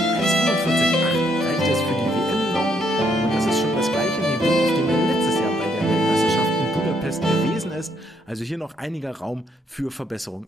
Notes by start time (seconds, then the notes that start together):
Already playing: F3 A3 D4 E4
0.00 F5
0.17 E3 G3 B3 G4
0.21 E5
0.47 D5
0.64 E3 G3 B3 G4 E5
0.91 E3 G3 B3 G4 C5
1.11 E3 G3 B3 G4 B4
1.41 D5
1.57 G2 D3 G3 C4 D4 G4 C5
1.88 B4
2.05 G3 C4 D4 G4 A4
2.32 G3 C4 D4 G4
2.52 G3 C4 D4 G4
2.78 G3 C4 D4 G4 A4
2.98 D2 A2 D3 A3 D4 F4
3.02 F4
3.29 G4
3.45 D3 A3 D4 F4 A4
3.73 D3 A3 D4 F4 B4
3.93 D3 A3 D4 F4 D5
4.19 D3 A3 D4 F4 D5
4.40 E3 G3 B3 E4 C5
4.69 B4
4.86 E3 G3 B3 E4 A4
5.12 E3 G3 B3 E4
5.33 E3 G3 B3 E4 G4
5.61 B4
5.79 A2 E3 G3 C4 E4 A4
6.27 E3 G3 C4 E4
6.74 E3 G3 C4 E4
7.01 E3 G3 C4 E4
7.21 A2 E3 G3 C4 E4 A4